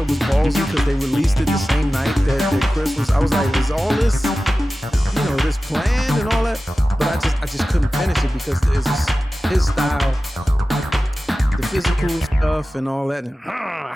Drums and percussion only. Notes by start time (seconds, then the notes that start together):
0.08 closed hi-hat, mid tom, open hi-hat, ride, high conga, shaker
0.21 snare, closed hi-hat, shaker
0.32 kick, closed hi-hat, shaker
0.44 closed hi-hat, high conga
0.54 snare, closed hi-hat, open hi-hat, ride, shaker
0.67 closed hi-hat, shaker
0.78 kick, snare, clap, closed hi-hat, high conga, shaker
0.90 snare, closed hi-hat
1.00 closed hi-hat, open hi-hat, ride, shaker
1.13 closed hi-hat, high conga, shaker
1.24 kick, closed hi-hat, shaker
1.36 snare, closed hi-hat, mid tom
1.47 closed hi-hat, mid tom, open hi-hat, ride, high conga, shaker
1.59 closed hi-hat, shaker
1.69 kick, snare, clap, closed hi-hat, shaker
1.82 closed hi-hat, high conga
1.93 closed hi-hat, mid tom, open hi-hat, ride, shaker
2.06 snare, closed hi-hat, shaker
2.16 kick, closed hi-hat, high conga, shaker
2.28 snare, closed hi-hat
2.39 snare, closed hi-hat, open hi-hat, ride, shaker
2.52 closed hi-hat, high conga, shaker
2.62 kick, snare, clap, closed hi-hat, shaker
2.75 snare, closed hi-hat
2.86 open hi-hat, ride, high conga, shaker
2.98 closed hi-hat, shaker
3.09 kick, closed hi-hat, shaker
3.21 closed hi-hat, mid tom, high conga
3.31 snare, closed hi-hat, mid tom, open hi-hat, ride, shaker
3.44 closed hi-hat, shaker
3.54 kick, snare, clap, closed hi-hat, high conga, shaker
3.67 closed hi-hat
3.78 closed hi-hat, mid tom, open hi-hat, ride, shaker
3.90 snare, closed hi-hat, high conga, shaker
4.01 kick, closed hi-hat, shaker
4.13 closed hi-hat
4.24 snare, closed hi-hat, open hi-hat, ride, high conga, shaker
4.36 closed hi-hat, shaker
4.47 kick, snare, clap, closed hi-hat, shaker
4.59 snare, closed hi-hat, high conga
4.70 closed hi-hat, open hi-hat, ride, shaker
4.82 closed hi-hat, shaker
4.93 kick, closed hi-hat, crash, shaker
5.06 snare, closed hi-hat
5.16 snare, closed hi-hat, open hi-hat, shaker
5.29 closed hi-hat, shaker
5.39 kick, snare, clap, closed hi-hat, shaker
5.52 closed hi-hat
5.62 closed hi-hat, open hi-hat, shaker
5.74 snare, closed hi-hat, shaker
5.86 kick, closed hi-hat, shaker
5.98 snare, closed hi-hat
6.08 snare, closed hi-hat, open hi-hat, shaker
6.21 closed hi-hat, shaker
6.32 kick, snare, clap, closed hi-hat, shaker
6.44 snare, closed hi-hat
6.55 open hi-hat, shaker
6.67 closed hi-hat, shaker
6.78 kick, closed hi-hat, shaker
6.90 closed hi-hat
7.01 snare, closed hi-hat, open hi-hat, shaker
7.13 closed hi-hat, shaker
7.24 kick, snare, clap, closed hi-hat, shaker
7.36 closed hi-hat
7.47 closed hi-hat, open hi-hat, shaker
7.59 snare, closed hi-hat, shaker
7.70 kick, closed hi-hat, shaker
7.82 closed hi-hat
7.93 snare, closed hi-hat, open hi-hat, shaker
8.05 closed hi-hat, shaker
8.16 kick, snare, clap, closed hi-hat, shaker
8.28 snare, closed hi-hat
8.39 closed hi-hat, open hi-hat, shaker
8.52 closed hi-hat, shaker
8.62 kick, closed hi-hat, shaker
8.75 snare, closed hi-hat
8.86 snare, closed hi-hat, open hi-hat, shaker
8.98 closed hi-hat, shaker
9.08 kick, snare, clap, closed hi-hat, shaker
9.21 closed hi-hat
9.32 closed hi-hat, open hi-hat, shaker
9.44 snare, shaker
9.55 kick, closed hi-hat, shaker
9.67 snare, closed hi-hat
9.77 snare, closed hi-hat, open hi-hat, shaker
9.90 closed hi-hat, shaker
10.00 kick, snare, clap, closed hi-hat, shaker
10.13 snare, closed hi-hat
10.24 open hi-hat, shaker
10.36 closed hi-hat, shaker
10.47 kick, closed hi-hat, shaker
10.59 closed hi-hat
10.70 snare, closed hi-hat, open hi-hat, shaker
10.82 closed hi-hat, shaker
10.93 kick, snare, clap, closed hi-hat, shaker
11.06 closed hi-hat
11.16 closed hi-hat, open hi-hat, shaker
11.29 snare, closed hi-hat, shaker
11.39 kick, closed hi-hat, shaker
11.52 closed hi-hat
11.62 snare, closed hi-hat, open hi-hat, shaker
11.75 closed hi-hat, shaker
11.85 kick, snare, clap, closed hi-hat, shaker
11.98 snare, closed hi-hat
12.09 closed hi-hat, open hi-hat, shaker
12.21 closed hi-hat, shaker
12.32 kick